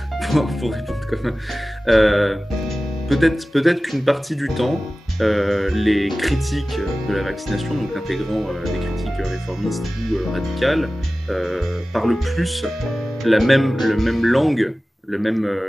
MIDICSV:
0, 0, Header, 1, 5, 480
1, 0, Start_track
1, 0, Key_signature, -5, "major"
1, 0, Tempo, 598205
1, 1676, Time_signature, 4, 2, 24, 8
1, 3596, Key_signature, 6, "major"
1, 5033, Tempo, 593472
1, 11683, End_track
2, 0, Start_track
2, 0, Title_t, "Grand piano"
2, 0, Program_c, 0, 0
2, 93, Note_on_c, 0, 77, 101
2, 221, Note_on_c, 0, 49, 49
2, 229, Note_on_c, 0, 56, 44
2, 233, Note_on_c, 0, 60, 43
2, 239, Note_on_c, 0, 65, 55
2, 526, Note_off_c, 0, 49, 0
2, 530, Note_off_c, 0, 56, 0
2, 532, Note_off_c, 0, 60, 0
2, 535, Note_off_c, 0, 65, 0
2, 574, Note_on_c, 0, 75, 82
2, 584, Note_off_c, 0, 77, 0
2, 708, Note_on_c, 0, 73, 82
2, 723, Note_off_c, 0, 75, 0
2, 1160, Note_off_c, 0, 73, 0
2, 1198, Note_on_c, 0, 77, 81
2, 1680, Note_on_c, 0, 75, 84
2, 1692, Note_off_c, 0, 77, 0
2, 1987, Note_off_c, 0, 75, 0
2, 2006, Note_on_c, 0, 51, 58
2, 2012, Note_on_c, 0, 56, 52
2, 2017, Note_on_c, 0, 59, 50
2, 2023, Note_on_c, 0, 66, 58
2, 2024, Note_on_c, 0, 75, 93
2, 2454, Note_off_c, 0, 51, 0
2, 2457, Note_off_c, 0, 56, 0
2, 2459, Note_off_c, 0, 59, 0
2, 2462, Note_off_c, 0, 66, 0
2, 2485, Note_on_c, 0, 37, 54
2, 2488, Note_on_c, 0, 51, 56
2, 2491, Note_on_c, 0, 58, 50
2, 2500, Note_on_c, 0, 59, 51
2, 2501, Note_on_c, 0, 61, 66
2, 2501, Note_on_c, 0, 73, 71
2, 2510, Note_off_c, 0, 75, 0
2, 2620, Note_off_c, 0, 37, 0
2, 2622, Note_off_c, 0, 51, 0
2, 2623, Note_off_c, 0, 58, 0
2, 2628, Note_off_c, 0, 59, 0
2, 2628, Note_off_c, 0, 61, 0
2, 3422, Note_off_c, 0, 73, 0
2, 3592, Note_on_c, 0, 51, 70
2, 3597, Note_on_c, 0, 58, 64
2, 3604, Note_on_c, 0, 61, 59
2, 3610, Note_on_c, 0, 66, 71
2, 3891, Note_off_c, 0, 51, 0
2, 3894, Note_off_c, 0, 58, 0
2, 3897, Note_off_c, 0, 61, 0
2, 3900, Note_off_c, 0, 66, 0
2, 4589, Note_on_c, 0, 66, 72
2, 4886, Note_off_c, 0, 66, 0
2, 4886, Note_on_c, 0, 51, 63
2, 4891, Note_on_c, 0, 58, 59
2, 4896, Note_on_c, 0, 61, 59
2, 4898, Note_on_c, 0, 66, 74
2, 4901, Note_on_c, 0, 65, 76
2, 5018, Note_off_c, 0, 51, 0
2, 5021, Note_off_c, 0, 58, 0
2, 5023, Note_off_c, 0, 61, 0
2, 5024, Note_off_c, 0, 66, 0
2, 5036, Note_off_c, 0, 65, 0
2, 5059, Note_on_c, 0, 68, 72
2, 5368, Note_off_c, 0, 68, 0
2, 5391, Note_on_c, 0, 69, 91
2, 5509, Note_on_c, 0, 51, 66
2, 5515, Note_on_c, 0, 58, 60
2, 5518, Note_on_c, 0, 60, 58
2, 5523, Note_off_c, 0, 69, 0
2, 5523, Note_on_c, 0, 66, 75
2, 5538, Note_on_c, 0, 70, 88
2, 5810, Note_off_c, 0, 51, 0
2, 5813, Note_off_c, 0, 58, 0
2, 5815, Note_off_c, 0, 60, 0
2, 5817, Note_off_c, 0, 66, 0
2, 5848, Note_off_c, 0, 70, 0
2, 5873, Note_on_c, 0, 63, 66
2, 5988, Note_on_c, 0, 51, 58
2, 5993, Note_on_c, 0, 58, 51
2, 6000, Note_on_c, 0, 60, 51
2, 6003, Note_on_c, 0, 66, 64
2, 6005, Note_off_c, 0, 63, 0
2, 6290, Note_off_c, 0, 51, 0
2, 6293, Note_off_c, 0, 58, 0
2, 6296, Note_off_c, 0, 60, 0
2, 6298, Note_off_c, 0, 66, 0
2, 6341, Note_on_c, 0, 70, 86
2, 6479, Note_off_c, 0, 70, 0
2, 6518, Note_on_c, 0, 69, 72
2, 6816, Note_on_c, 0, 72, 83
2, 6820, Note_off_c, 0, 69, 0
2, 6944, Note_on_c, 0, 53, 68
2, 6948, Note_on_c, 0, 57, 60
2, 6954, Note_on_c, 0, 63, 60
2, 6956, Note_off_c, 0, 72, 0
2, 6961, Note_on_c, 0, 69, 75
2, 6988, Note_on_c, 0, 75, 80
2, 7249, Note_off_c, 0, 53, 0
2, 7251, Note_off_c, 0, 57, 0
2, 7254, Note_off_c, 0, 63, 0
2, 7257, Note_off_c, 0, 69, 0
2, 7290, Note_on_c, 0, 77, 92
2, 7294, Note_off_c, 0, 75, 0
2, 7737, Note_off_c, 0, 77, 0
2, 7753, Note_on_c, 0, 53, 62
2, 7759, Note_on_c, 0, 58, 61
2, 7764, Note_on_c, 0, 61, 65
2, 7768, Note_on_c, 0, 68, 73
2, 7895, Note_off_c, 0, 53, 0
2, 7898, Note_off_c, 0, 58, 0
2, 7900, Note_off_c, 0, 61, 0
2, 7902, Note_off_c, 0, 68, 0
2, 8247, Note_on_c, 0, 53, 76
2, 8250, Note_on_c, 0, 58, 64
2, 8258, Note_on_c, 0, 61, 68
2, 8263, Note_on_c, 0, 63, 77
2, 8847, Note_off_c, 0, 53, 0
2, 8848, Note_off_c, 0, 58, 0
2, 8852, Note_off_c, 0, 61, 0
2, 8855, Note_off_c, 0, 63, 0
2, 9693, Note_on_c, 0, 68, 83
2, 9835, Note_off_c, 0, 68, 0
2, 9869, Note_on_c, 0, 71, 78
2, 10174, Note_off_c, 0, 71, 0
2, 10187, Note_on_c, 0, 75, 104
2, 10317, Note_on_c, 0, 50, 53
2, 10321, Note_on_c, 0, 58, 50
2, 10322, Note_off_c, 0, 75, 0
2, 10329, Note_on_c, 0, 59, 46
2, 10331, Note_on_c, 0, 68, 62
2, 10359, Note_on_c, 0, 74, 82
2, 10659, Note_off_c, 0, 74, 0
2, 10667, Note_on_c, 0, 70, 84
2, 10776, Note_off_c, 0, 50, 0
2, 10779, Note_off_c, 0, 58, 0
2, 10786, Note_off_c, 0, 59, 0
2, 10788, Note_off_c, 0, 68, 0
2, 10788, Note_on_c, 0, 50, 67
2, 10791, Note_on_c, 0, 58, 65
2, 10798, Note_on_c, 0, 59, 69
2, 10801, Note_off_c, 0, 70, 0
2, 10804, Note_on_c, 0, 68, 77
2, 11089, Note_off_c, 0, 50, 0
2, 11091, Note_off_c, 0, 58, 0
2, 11095, Note_off_c, 0, 59, 0
2, 11097, Note_off_c, 0, 68, 0
2, 11132, Note_on_c, 0, 70, 81
2, 11683, Note_off_c, 0, 70, 0
2, 11683, End_track
3, 0, Start_track
3, 0, Title_t, "Upright bass"
3, 0, Program_c, 1, 32
3, 0, Note_on_c, 1, 37, 80
3, 680, Note_off_c, 1, 37, 0
3, 717, Note_on_c, 1, 32, 79
3, 1496, Note_off_c, 1, 32, 0
3, 1522, Note_on_c, 1, 30, 68
3, 1663, Note_off_c, 1, 30, 0
3, 1678, Note_on_c, 1, 32, 76
3, 2125, Note_off_c, 1, 32, 0
3, 2149, Note_on_c, 1, 36, 68
3, 2600, Note_off_c, 1, 36, 0
3, 3599, Note_on_c, 1, 42, 81
3, 3905, Note_off_c, 1, 42, 0
3, 4077, Note_on_c, 1, 41, 82
3, 4540, Note_off_c, 1, 41, 0
3, 4555, Note_on_c, 1, 39, 78
3, 5018, Note_off_c, 1, 39, 0
3, 5031, Note_on_c, 1, 37, 81
3, 5498, Note_off_c, 1, 37, 0
3, 5509, Note_on_c, 1, 36, 80
3, 5820, Note_off_c, 1, 36, 0
3, 5995, Note_on_c, 1, 34, 87
3, 6303, Note_off_c, 1, 34, 0
3, 6468, Note_on_c, 1, 29, 79
3, 6938, Note_off_c, 1, 29, 0
3, 6956, Note_on_c, 1, 30, 86
3, 7422, Note_off_c, 1, 30, 0
3, 7434, Note_on_c, 1, 34, 85
3, 7902, Note_off_c, 1, 34, 0
3, 7914, Note_on_c, 1, 32, 90
3, 8382, Note_off_c, 1, 32, 0
3, 8394, Note_on_c, 1, 37, 81
3, 8862, Note_off_c, 1, 37, 0
3, 8875, Note_on_c, 1, 39, 79
3, 9342, Note_off_c, 1, 39, 0
3, 9351, Note_on_c, 1, 41, 81
3, 9819, Note_off_c, 1, 41, 0
3, 9832, Note_on_c, 1, 39, 88
3, 10300, Note_off_c, 1, 39, 0
3, 10308, Note_on_c, 1, 46, 80
3, 10777, Note_off_c, 1, 46, 0
3, 10793, Note_on_c, 1, 44, 84
3, 11259, Note_off_c, 1, 44, 0
3, 11266, Note_on_c, 1, 42, 84
3, 11683, Note_off_c, 1, 42, 0
3, 11683, End_track
4, 0, Start_track
4, 0, Title_t, "Muted upright bass strokes"
4, 3925, Note_on_c, 9, 29, 35
4, 4005, Note_off_c, 9, 29, 0
4, 5856, Note_on_c, 9, 29, 38
4, 5937, Note_off_c, 9, 29, 0
4, 6321, Note_on_c, 9, 29, 43
4, 6402, Note_off_c, 9, 29, 0
4, 11683, End_track
5, 0, Start_track
5, 0, Title_t, "Drums"
5, 236, Note_on_c, 9, 38, 57
5, 238, Note_on_c, 9, 44, 54
5, 316, Note_off_c, 9, 38, 0
5, 318, Note_off_c, 9, 44, 0
5, 716, Note_on_c, 9, 36, 31
5, 719, Note_on_c, 9, 25, 47
5, 796, Note_off_c, 9, 36, 0
5, 1198, Note_on_c, 9, 38, 50
5, 1200, Note_on_c, 9, 44, 50
5, 1279, Note_off_c, 9, 38, 0
5, 1280, Note_off_c, 9, 44, 0
5, 1529, Note_on_c, 9, 38, 36
5, 1610, Note_off_c, 9, 38, 0
5, 1677, Note_off_c, 9, 25, 0
5, 1677, Note_on_c, 9, 25, 44
5, 1677, Note_on_c, 9, 36, 31
5, 1757, Note_off_c, 9, 36, 0
5, 2009, Note_on_c, 9, 36, 69
5, 2011, Note_on_c, 9, 51, 65
5, 2090, Note_off_c, 9, 36, 0
5, 2091, Note_off_c, 9, 51, 0
5, 2162, Note_on_c, 9, 44, 55
5, 2242, Note_off_c, 9, 44, 0
5, 2490, Note_on_c, 9, 38, 37
5, 2570, Note_off_c, 9, 38, 0
5, 2635, Note_off_c, 9, 25, 0
5, 2635, Note_on_c, 9, 25, 43
5, 2637, Note_on_c, 9, 36, 30
5, 2718, Note_off_c, 9, 36, 0
5, 3119, Note_on_c, 9, 38, 53
5, 3121, Note_on_c, 9, 44, 45
5, 3199, Note_off_c, 9, 38, 0
5, 3201, Note_off_c, 9, 44, 0
5, 3601, Note_on_c, 9, 36, 23
5, 3605, Note_on_c, 9, 51, 57
5, 3681, Note_off_c, 9, 36, 0
5, 3685, Note_off_c, 9, 51, 0
5, 3985, Note_off_c, 9, 25, 0
5, 4079, Note_on_c, 9, 36, 27
5, 4081, Note_on_c, 9, 44, 63
5, 4081, Note_on_c, 9, 51, 68
5, 4159, Note_off_c, 9, 36, 0
5, 4161, Note_off_c, 9, 44, 0
5, 4161, Note_off_c, 9, 51, 0
5, 4415, Note_on_c, 9, 51, 46
5, 4495, Note_off_c, 9, 51, 0
5, 4557, Note_on_c, 9, 36, 20
5, 4561, Note_on_c, 9, 51, 55
5, 4637, Note_off_c, 9, 36, 0
5, 4641, Note_off_c, 9, 51, 0
5, 4888, Note_on_c, 9, 38, 41
5, 4968, Note_off_c, 9, 38, 0
5, 5033, Note_on_c, 9, 36, 24
5, 5035, Note_on_c, 9, 44, 59
5, 5035, Note_on_c, 9, 51, 61
5, 5114, Note_off_c, 9, 36, 0
5, 5116, Note_off_c, 9, 44, 0
5, 5116, Note_off_c, 9, 51, 0
5, 5363, Note_on_c, 9, 38, 53
5, 5364, Note_on_c, 9, 51, 49
5, 5444, Note_off_c, 9, 38, 0
5, 5445, Note_off_c, 9, 51, 0
5, 5513, Note_on_c, 9, 36, 21
5, 5515, Note_on_c, 9, 51, 63
5, 5594, Note_off_c, 9, 36, 0
5, 5596, Note_off_c, 9, 51, 0
5, 5993, Note_on_c, 9, 36, 21
5, 5993, Note_on_c, 9, 44, 57
5, 5993, Note_on_c, 9, 51, 73
5, 6074, Note_off_c, 9, 36, 0
5, 6074, Note_off_c, 9, 44, 0
5, 6074, Note_off_c, 9, 51, 0
5, 6472, Note_on_c, 9, 36, 21
5, 6475, Note_on_c, 9, 51, 63
5, 6553, Note_off_c, 9, 36, 0
5, 6556, Note_off_c, 9, 51, 0
5, 6954, Note_on_c, 9, 36, 23
5, 6958, Note_on_c, 9, 44, 61
5, 6958, Note_on_c, 9, 51, 63
5, 7035, Note_off_c, 9, 36, 0
5, 7039, Note_off_c, 9, 44, 0
5, 7039, Note_off_c, 9, 51, 0
5, 7433, Note_on_c, 9, 36, 20
5, 7436, Note_on_c, 9, 51, 68
5, 7514, Note_off_c, 9, 36, 0
5, 7517, Note_off_c, 9, 51, 0
5, 7915, Note_on_c, 9, 36, 22
5, 7918, Note_on_c, 9, 44, 59
5, 7918, Note_on_c, 9, 51, 74
5, 7996, Note_off_c, 9, 36, 0
5, 7999, Note_off_c, 9, 44, 0
5, 7999, Note_off_c, 9, 51, 0
5, 8397, Note_on_c, 9, 36, 22
5, 8403, Note_on_c, 9, 51, 64
5, 8478, Note_off_c, 9, 36, 0
5, 8484, Note_off_c, 9, 51, 0
5, 8876, Note_on_c, 9, 36, 22
5, 8880, Note_on_c, 9, 44, 60
5, 8880, Note_on_c, 9, 51, 69
5, 8957, Note_off_c, 9, 36, 0
5, 8961, Note_off_c, 9, 44, 0
5, 8961, Note_off_c, 9, 51, 0
5, 9206, Note_on_c, 9, 51, 46
5, 9287, Note_off_c, 9, 51, 0
5, 9354, Note_on_c, 9, 36, 27
5, 9354, Note_on_c, 9, 51, 70
5, 9435, Note_off_c, 9, 36, 0
5, 9435, Note_off_c, 9, 51, 0
5, 9836, Note_on_c, 9, 36, 20
5, 9837, Note_on_c, 9, 44, 61
5, 9837, Note_on_c, 9, 51, 67
5, 9917, Note_off_c, 9, 36, 0
5, 9918, Note_off_c, 9, 44, 0
5, 9918, Note_off_c, 9, 51, 0
5, 10173, Note_on_c, 9, 51, 68
5, 10254, Note_off_c, 9, 51, 0
5, 10316, Note_on_c, 9, 43, 49
5, 10397, Note_off_c, 9, 43, 0
5, 10636, Note_on_c, 9, 43, 72
5, 10717, Note_off_c, 9, 43, 0
5, 10794, Note_on_c, 9, 38, 64
5, 10795, Note_on_c, 9, 44, 57
5, 10875, Note_off_c, 9, 38, 0
5, 10876, Note_off_c, 9, 44, 0
5, 11110, Note_on_c, 9, 38, 91
5, 11191, Note_off_c, 9, 38, 0
5, 11270, Note_on_c, 9, 36, 77
5, 11273, Note_on_c, 9, 49, 78
5, 11351, Note_off_c, 9, 36, 0
5, 11354, Note_off_c, 9, 49, 0
5, 11683, End_track
0, 0, End_of_file